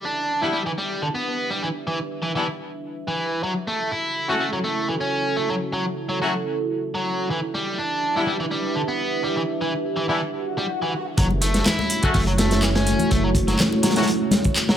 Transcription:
Already playing: D4 E4 G4 B4 E5
0.05 D4
0.42 G3 B3 D4 E4
0.53 G3
0.66 E3
0.78 G3
1.02 D3
1.15 B3
1.50 G3
1.63 E3
1.87 E3
2.22 E3
2.35 E3 G3 B3 D4 E4
3.08 E3
3.43 F#3 C#4 E4 F#4 A4
3.68 A3
3.92 E4
4.29 A3 C#4 E4 F#4
4.40 A3
4.53 F#3
4.64 A3
4.88 E3
5.01 C#4
5.36 A3
5.49 F#3
5.73 F#3
6.09 F#3
6.22 F#3 A3 C#4 E4 F#4
6.95 F#3
7.30 E3 D4 G4 B4 E5
7.54 G3
7.78 D4
8.16 G3 B3 D4 E4
8.27 G3
8.40 E3
8.51 G3
8.75 D3
8.88 B3
9.24 G3
9.37 E3
9.61 E3
9.96 E3
10.09 E3 G3 B3 D4 E4
10.21 swell
10.58 G3
10.82 E3
11.17 F#1 F#3 A3 C#4 E4 F#4 C#5, kick, closed hi-hat
11.31 muted conga
11.42 A3, closed hi-hat
11.54 snare, closed hi-hat
11.65 E4, snare, clap, closed hi-hat, low conga
11.79 snare, muted conga, high conga
11.90 closed hi-hat
12.03 A3 C#4 E4 F#4, kick, closed hi-hat
12.14 F#1 A3, kick, closed hi-hat, open hi-hat
12.27 F#3, closed hi-hat
12.38 A3, snare, closed hi-hat
12.51 snare, closed hi-hat
12.62 E3, snare, clap, closed hi-hat
12.75 C#4, snare, closed hi-hat
12.87 snare, closed hi-hat
12.99 closed hi-hat, low conga
13.11 F#1 A3, kick, closed hi-hat
13.24 F#3
13.35 kick, closed hi-hat
13.48 F#3, snare, closed hi-hat
13.59 snare, clap, closed hi-hat, low conga
13.72 muted conga
13.83 F#3, snare, closed hi-hat
13.90 snare, closed hi-hat
13.96 F#3 A3 C#4 E4 F#4, snare, closed hi-hat
14.02 snare, closed hi-hat
14.07 closed hi-hat
14.31 snare, closed hi-hat, high conga
14.44 kick, closed hi-hat
14.56 clap, closed hi-hat
14.69 F#3, snare

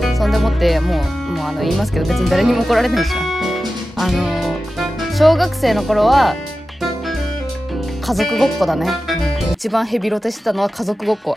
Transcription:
Already playing: D#3 G#3 C#4 F#4 A#4
0.00 B1 B3, open hi-hat
0.23 C#4
0.34 D#3 G#3 C#4 F#4 A#4, closed hi-hat
0.53 D#4 E4
0.68 D#4, open hi-hat
1.02 D#2 C#4, open hi-hat
1.37 open hi-hat
1.59 C#3 F#3 B3 E4 G#4
1.70 G1, snare, closed hi-hat
1.92 C#3 F#3 B3 E4 G#4, kick
2.04 B1, open hi-hat
2.09 B3
2.26 kick, crash
2.31 C#4
2.38 E3 A#3 D#4 G#4 B4
2.61 D#4, open hi-hat
2.72 open hi-hat
2.96 E4
3.06 D2 F#4, open hi-hat
3.40 F#3 B3 E4 A4 D5, snare
3.63 snare
3.75 snare
3.96 muted upright bass stroke, snare
4.08 G1 D4, kick, crash
4.42 E3 A3 D4 G4 C5, closed hi-hat
4.64 open hi-hat
4.76 E3 A3 D4 F4 G4 C5, open hi-hat
4.97 E4, snare
5.10 G1 D4, open hi-hat
5.34 C4
5.44 closed hi-hat
5.66 D3 G3 C4 F4 B4, open hi-hat
5.78 open hi-hat
6.00 E3 A3 D4 G4 C5
6.12 D2 D4, open hi-hat
6.46 closed hi-hat
6.80 G3 C4 F4 B4 E5, open hi-hat
7.04 E4
7.14 C2 D4, open hi-hat
7.40 C4
7.49 closed hi-hat
7.70 D3 G3 C4 F4 B4
7.83 open hi-hat
8.15 D2 D4, open hi-hat
8.38 E3 A3 D4 G4 C5, snare
8.51 closed hi-hat
8.72 G3 C4 F4 B4 E5
8.85 F4, open hi-hat
9.08 E4
9.18 C2 D4, open hi-hat
9.40 F3 B3 C4 E4 A4 D5, kick, crash

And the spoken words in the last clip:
そんでもって、もう、もうあの、言いますけど、別に誰にも怒られないしな。あの小学生の頃は、家族ごっこだね。うん。一番ヘビロテしてたのは家族ごっこ。